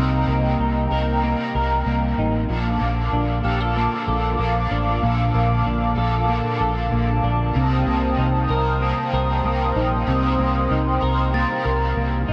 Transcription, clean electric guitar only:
Already playing: C3 A#3 D#4 A#4
0.29 A#3
0.60 D#4
0.92 A#4
1.24 A#3
1.55 A#4
1.87 A#3
2.19 D#4
2.82 A#3
3.13 D4
3.45 G4
3.61 A4
3.76 A#3
4.08 A4
4.40 A#3
4.72 D4
5.03 A#2
5.34 A#3
5.66 D4
5.98 A4
6.29 A#3
6.61 A4
6.92 A#3
7.24 D4
7.55 C3
7.87 A#3
8.19 D#4
8.50 A#4
8.82 A#3
9.14 A#4
9.45 A#3
9.76 D#4
10.08 C3
10.39 A#3
10.71 D#4
11.02 A#4
11.34 A#3
11.65 A#4
11.97 A#3
12.28 D#4

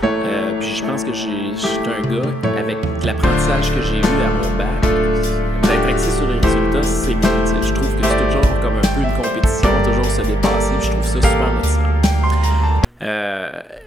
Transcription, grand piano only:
0.02 A1 A2 A3 E4 C#5
0.82 A3 E4 A4
1.63 A3 E4 G4
2.43 A3 E4 C#5
3.23 D3 A3 D4 F4 C5
4.03 A3 D4 F4 A4
4.82 A3 D4 F4 A4
5.63 A3 D4 F4 F#4
5.70 G4
6.43 E3 A3 E4 G4 C5
7.23 A3 E4 G4 C5
8.03 A3 E4 G4 C5
8.10 D5
8.84 G5
9.04 E5
9.24 C5
9.44 A4
9.63 G2 A#3 G4 A4 D5
10.43 A#3 G4 A4 D5
11.23 A#3 G4 A4 F5
12.03 G5
12.24 C6
12.43 A#5
12.63 A5

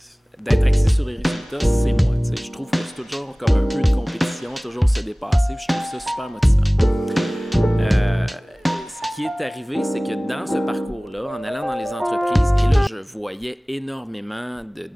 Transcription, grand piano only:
0.49 G3 A#3 D4 F4 A4
1.60 G3 A#3 D4 F4 A#4
3.45 G3 C4 D4 D#4 A#4
5.32 F5
5.69 G5
6.06 A#5
6.78 G3 A#3 D4 F4 A4
7.53 G3 A#3 D4 F4 G#4
7.63 A4
8.66 A#5
9.02 A5
9.25 F5
9.74 G3 C4 D4 D#4 A#4
10.48 G3 C4 D4 D#4 A#4
11.25 D5
11.47 D#5
11.62 C5 G5
11.84 D5
11.99 D#5 A#5
12.21 C5

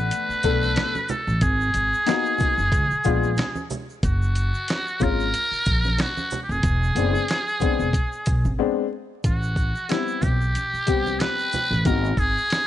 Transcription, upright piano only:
Already playing: A3 B3 D4 F#5
0.44 A3 B3 D4 A4
2.06 A#3 B3 D#4 F#4
3.04 G#3 B3 D4 F4
5.00 G#3 A#3 C#4 F4
6.96 G#3 B3 C4 D4
7.60 G#3 B3 C4 D4
8.59 G#3 B3 C4 D4
9.89 G3 B3 C4 E4
10.86 G3 B3 C4 G4
11.85 A#3 B3 D#4 F#4

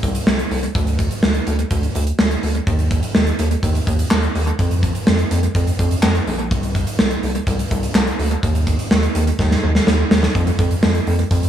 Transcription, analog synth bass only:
0.03 C2
0.27 C2
0.51 C2
0.75 D2
1.23 D2
1.47 D2
1.71 D2
1.95 D2
2.19 D2
2.43 D2
2.67 D#2
3.15 D#2
3.39 D#2
3.63 D#2
3.87 D#2
4.11 D#2
4.35 D#2
4.59 F2
5.07 F2
5.31 F2
5.55 F2
5.79 F2
6.03 F2
6.27 A#1
6.51 C2
6.99 C2
7.23 C2
7.47 C2
7.71 C2
7.95 C2
8.19 D2
8.43 D#2
8.91 D#2
9.15 D#2
9.39 D#2
9.63 D#2
9.87 D#2
10.11 D#2
10.35 F2
10.59 F2
10.83 F2
11.07 F2
11.31 F2

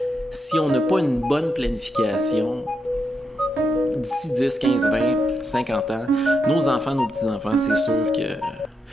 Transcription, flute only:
0.51 D#6
1.23 G#5
1.95 D#6
2.67 G#5
3.39 D#6
4.11 G#5
4.82 F#6
5.53 A#5
6.26 F#6
6.98 A#5
7.70 F#6
8.42 A#5

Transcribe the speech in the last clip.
si on n'a pas une bonne planification, d'ici 10, 15, 20, 50 ans, nos enfants, nos petits-enfants, c'est sûr que